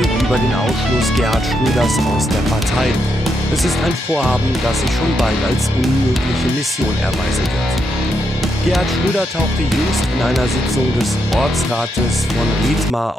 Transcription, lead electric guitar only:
0.03 0.14 A4 medium
0.16 0.26 D5 loud
0.24 0.34 F#5 loud
0.35 0.51 A5 loud
0.51 0.67 G#5 loud
0.68 0.84 F#5 medium
0.85 1.00 E5 medium
1.02 1.20 C#5 medium
1.20 1.34 E5 loud
1.35 1.51 F#5 medium
1.51 1.66 A5 loud
1.67 1.82 G#5 loud
1.82 1.98 B5 loud
1.98 2.17 A5 loud

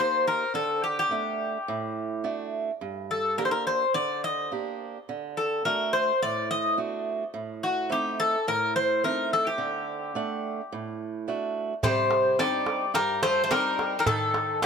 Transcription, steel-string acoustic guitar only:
0.00 0.43 A#3 soft
0.00 0.43 D#4 soft
0.00 0.44 G4 soft
0.54 1.09 D3 medium
1.11 1.57 A3 soft
1.11 1.57 D4 soft
1.11 1.57 F#5 soft
1.68 2.23 A2 medium
2.24 2.70 A3 soft
2.24 2.70 D4 soft
2.24 2.70 F#4 soft
2.81 3.36 G2 medium
3.38 3.83 A#3 soft
3.38 3.83 D4 soft
3.38 3.84 G4 soft
3.94 4.50 D3 medium
4.52 4.97 A#3 soft
4.52 4.97 D4 soft
4.52 4.97 G4 soft
5.09 5.63 D3 medium
5.65 6.10 A3 soft
5.65 6.10 D4 soft
5.65 6.11 F#4 medium
6.22 6.76 A2 medium
6.78 7.23 A3 soft
6.78 7.23 D4 soft
6.78 7.23 F#4 soft
7.34 7.89 A2 medium
7.90 8.35 A3 soft
7.90 8.35 C4 soft
7.90 8.35 D#4 medium
8.47 9.02 A2 medium
9.03 9.48 A3 soft
9.03 9.49 C4 soft
9.03 9.49 D#4 soft
9.58 10.13 D3 medium
10.15 10.60 A3 soft
10.15 10.61 D4 soft
10.15 10.60 F#5 medium
10.72 11.26 A2 medium
11.28 11.72 A3 soft
11.28 11.73 D4 soft
11.28 11.73 F#4 soft
11.83 12.37 C3 medium
12.39 12.84 C4 medium
12.39 12.84 D4 soft
12.39 12.84 D#4 medium
12.94 13.49 G2 medium
13.51 13.95 C4 soft
13.51 13.96 D4 soft
13.51 13.96 D#4 medium
14.06 14.61 D#3 medium

